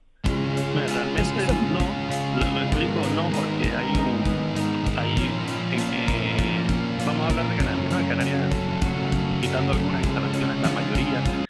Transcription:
0.25 clean electric guitar C#3 G#3 C#4 F4 G#4, kick, closed hi-hat
0.57 clean electric guitar C#4, closed hi-hat
0.86 distorted electric guitar C#3, clean electric guitar G#3 C#4 F4, closed hi-hat
0.90 clean electric guitar F4 G#4
1.18 distorted electric guitar G#3, clean electric guitar C#4 F4 G#4, kick, closed hi-hat
1.48 clean electric guitar C#3 G#3 C#4 F4 G#4, kick, closed hi-hat
1.80 clean electric guitar C#4, kick, closed hi-hat
2.09 distorted electric guitar C#3, clean electric guitar G#3 C#4 F4 G#4, closed hi-hat
2.39 distorted electric guitar G#3 C#4, clean electric guitar G#4, kick, closed hi-hat
2.70 clean electric guitar G#2 D#3 G#3 B3 D#4 A#4, kick, closed hi-hat
3.02 clean electric guitar B3, closed hi-hat
3.32 distorted electric guitar G#2 D#3, clean electric guitar G#3 B3 D#4, closed hi-hat
3.36 clean electric guitar A#4
3.63 distorted electric guitar D#3, clean electric guitar G#3 B3 D#4 A#4, kick, closed hi-hat
3.94 clean electric guitar G#2 D#3 G#3 B3 D#4 A#4, kick, closed hi-hat
4.25 clean electric guitar B3, kick, closed hi-hat
4.54 distorted electric guitar G#2 D#3, clean electric guitar G#3 B3 D#4, closed hi-hat
4.59 clean electric guitar A#4
4.83 distorted electric guitar D#3 G#3, clean electric guitar A#4, kick, closed hi-hat
5.16 clean electric guitar A#2 F3 A#3 C#4, kick, closed hi-hat
5.48 clean electric guitar C#4, closed hi-hat
5.75 clean electric guitar A#2 F3 A#3 C#4 F4, closed hi-hat
6.06 clean electric guitar A#3 C#4 A#4, kick, closed hi-hat
6.10 clean electric guitar F3
6.36 clean electric guitar A#2 F3 A#3 F4, kick, closed hi-hat
6.40 clean electric guitar C#4
6.68 clean electric guitar C#4, kick, closed hi-hat
6.97 clean electric guitar A#2 F3 A#3 C#4 F4, closed hi-hat
7.29 distorted electric guitar F3 A#3, clean electric guitar A#4, kick, closed hi-hat
7.58 clean electric guitar F#2 C#3 F#3 A3 C#4, kick, closed hi-hat
7.91 clean electric guitar C#4, closed hi-hat
8.20 distorted electric guitar F#2, clean electric guitar C#3 F#3 A3 C#4 F#4, closed hi-hat
8.51 distorted electric guitar C#3, clean electric guitar F#3 A3 C#4 A4, kick, closed hi-hat
8.82 clean electric guitar F#2 C#3 F#3 A3 C#4 F#4, kick, closed hi-hat
9.12 clean electric guitar C#4, kick, closed hi-hat
9.41 distorted electric guitar F#2, clean electric guitar C#3 F#3 A3 F#4, closed hi-hat
9.46 clean electric guitar C#4
9.73 distorted electric guitar C#3 F#3, clean electric guitar A4, kick, closed hi-hat
10.03 clean electric guitar C#3 F3 G#3 C#4, kick, closed hi-hat
10.34 clean electric guitar C#4, closed hi-hat
10.64 clean electric guitar C#3 F3 G#3 C#4 F4, snare, closed hi-hat
10.94 clean electric guitar F3 G#3 C#4 G#4, kick, closed hi-hat
11.24 clean electric guitar C#3 F3 G#3 F4, kick, closed hi-hat
11.28 clean electric guitar C#4

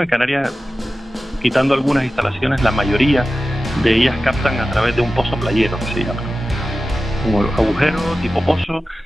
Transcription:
0.44 snare
0.79 snare
1.15 snare
1.51 snare
1.87 snare
2.21 mid tom
2.57 fingered electric bass C1, distorted electric guitar C2, tonewheel organ C3 G3 D4, kick, crash
3.25 crash
3.65 fingered electric bass D#1, distorted electric guitar D#2, snare, crash
4.33 fingered electric bass C1, distorted electric guitar C2, kick, crash
4.73 fingered electric bass A#1, distorted electric guitar A#2, kick, crash
5.41 crash
5.81 snare, crash
6.50 fingered electric bass C1, distorted electric guitar C2, kick, crash
6.89 tonewheel organ F3, kick, crash
7.57 fingered electric bass F1, distorted electric guitar F2, kick, crash
7.97 snare, crash

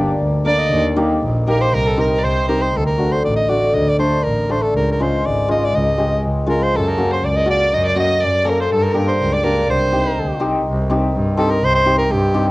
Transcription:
0.20 double bass D2
0.45 hammered dulcimer A#3 D4 A#4, violin D5, soprano saxophone D5
0.59 soprano saxophone D#5
0.70 double bass D#2
0.97 hammered dulcimer A#3 D#4 G4
1.22 double bass A#1
1.47 hammered dulcimer A#3 D#4 G4, violin A#4, soprano saxophone A#4
1.61 soprano saxophone C5, violin C5
1.73 double bass C2, violin A#4, soprano saxophone A#4
1.87 soprano saxophone A4
1.97 hammered dulcimer C4 D#4 G4, violin A#4, soprano saxophone A#4
2.18 violin D5
2.23 double bass C2, soprano saxophone C5, violin C5
2.48 hammered dulcimer C4 D#4 G4, soprano saxophone A#4
2.62 soprano saxophone C5
2.73 double bass D2
2.77 soprano saxophone A4
2.86 soprano saxophone A#4
2.98 hammered dulcimer A3 D4 F#4
3.12 soprano saxophone C5
3.23 double bass A1, soprano saxophone D5
3.36 soprano saxophone D#5
3.49 hammered dulcimer A3 D4 F#4, soprano saxophone D5
3.74 double bass D2, soprano saxophone D#5
3.89 soprano saxophone D5
3.99 hammered dulcimer A3 D4 A4, soprano saxophone C5
4.23 double bass A1, soprano saxophone A#4
4.49 hammered dulcimer A3 D4 A4, soprano saxophone C5
4.62 soprano saxophone A4
4.74 double bass C#2, soprano saxophone A#4
4.91 soprano saxophone A#4
5.00 hammered dulcimer G#3 C#4 F4, soprano saxophone C5
5.23 double bass G#1, soprano saxophone D5
5.48 hammered dulcimer G#3 C#4 F4, soprano saxophone D#5
5.65 soprano saxophone D5
5.74 double bass C#2, soprano saxophone D#5
5.98 hammered dulcimer G#3 C#4 G4
6.24 double bass C#2
6.46 hammered dulcimer G#3 C#4 F4, soprano saxophone A#4
6.63 soprano saxophone C5
6.74 double bass F#2, violin A4, soprano saxophone A4
6.89 soprano saxophone A#4
6.98 hammered dulcimer A#3 C#4 F#4
7.11 violin C5, soprano saxophone C5
7.22 double bass C#2, soprano saxophone D5, violin D5
7.36 soprano saxophone D#5
7.46 hammered dulcimer A#3 C#4 F#4, violin D5
7.50 soprano saxophone D5
7.74 double bass F#2, soprano saxophone D#5, violin D#5
7.86 violin D5, soprano saxophone D5
7.95 hammered dulcimer A#3 C#4 F#4, violin D#5
8.00 soprano saxophone D#5
8.20 double bass F#2, violin D5
8.24 soprano saxophone D5
8.44 hammered dulcimer A#3 C#4 A4, violin A#4
8.49 soprano saxophone A#4
8.60 violin C5, soprano saxophone C5
8.70 double bass G2, violin A4, soprano saxophone A4
8.83 soprano saxophone A#4, violin A#4
8.94 hammered dulcimer A#3 D4 G4
9.07 soprano saxophone C5
9.21 double bass C#2
9.33 soprano saxophone D5, violin D5
9.43 hammered dulcimer A#3 D4 G4, soprano saxophone A#4
9.68 double bass C2, violin C5, soprano saxophone C5
9.92 hammered dulcimer C4 D#4 G4
10.17 double bass D2
10.40 double bass C2, hammered dulcimer C4 D#4 G4
10.64 double bass C2
10.90 hammered dulcimer C4 D#4 G4
11.14 double bass G2
11.37 hammered dulcimer C4 D#4 G4, soprano saxophone A4
11.51 soprano saxophone A#4
11.62 double bass C2, soprano saxophone C5
11.75 soprano saxophone C5
11.86 hammered dulcimer C4 D#4 G4
11.98 soprano saxophone A#4
12.10 double bass G2, soprano saxophone G4
12.34 hammered dulcimer C4 D#4 G4

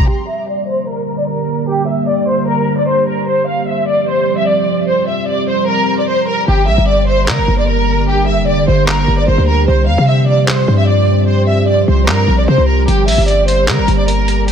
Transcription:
0.08 ambient pad D3 G3 A#3 G4, violin section G4
0.28 violin section E5
0.48 violin section D5
0.68 violin section C5
0.88 violin section A#4
1.18 violin section D5
1.28 violin section A#4
1.68 violin section G4
1.88 violin section E5
2.08 violin section D5
2.28 violin section C5
2.48 violin section A#4
2.78 violin section D5
2.88 violin section C5
3.08 violin section A#4
3.28 ambient pad F3 G3 C4, violin section C5
3.47 violin section F5
3.68 violin section E5
3.88 violin section D5
4.08 violin section C5
4.38 violin section E5
4.48 violin section D5
4.88 violin section C5
5.08 violin section E5
5.28 violin section D5
5.49 violin section C5
5.68 violin section A#4
5.99 violin section D5
6.08 violin section C5
6.28 violin section A#4
6.48 808-style bass G1, ambient pad D3 G3 A#3 G4, violin section G4
6.68 808-style bass A#1, violin section E5
6.78 808-style bass G1
6.88 violin section D5
7.08 violin section C5
7.28 808-style bass D3, violin section A#4, clap
7.38 808-style bass G1
7.48 808-style bass G1
7.58 violin section D5
7.68 violin section A#4
8.08 violin section G4
8.27 violin section E5
8.38 808-style bass F1
8.48 violin section D5
8.68 808-style bass G1, violin section C5
8.88 violin section A#4, clap
9.08 808-style bass G1
9.18 violin section D5
9.28 808-style bass G1, violin section C5
9.38 808-style bass D2
9.48 violin section A#4
9.68 808-style bass C2, ambient pad F3 C4, violin section C5
9.87 808-style bass E2, violin section F5
9.98 808-style bass C3
10.08 violin section E5
10.28 violin section D5
10.48 violin section C5, clap
10.68 808-style bass G2
10.78 violin section E5
10.88 violin section D5
11.28 violin section C5
11.48 violin section E5
11.68 violin section D5
11.88 808-style bass C2, violin section C5
12.08 808-style bass G2, violin section A#4, clap
12.28 808-style bass A#1
12.39 violin section D5
12.48 808-style bass C3, violin section C5
12.58 808-style bass C2
12.68 violin section A#4
12.88 808-style bass G1, ambient pad D3 A#3, violin section G4, closed hi-hat
13.08 808-style bass A#1, violin section E5, open hi-hat
13.18 808-style bass G1
13.28 violin section D5, closed hi-hat
13.48 violin section C5, closed hi-hat
13.68 808-style bass D3, violin section A#4, clap, closed hi-hat
13.78 808-style bass G1
13.88 808-style bass G1, closed hi-hat
13.98 violin section D5
14.08 violin section A#4, closed hi-hat
14.28 closed hi-hat
14.48 violin section G4, closed hi-hat

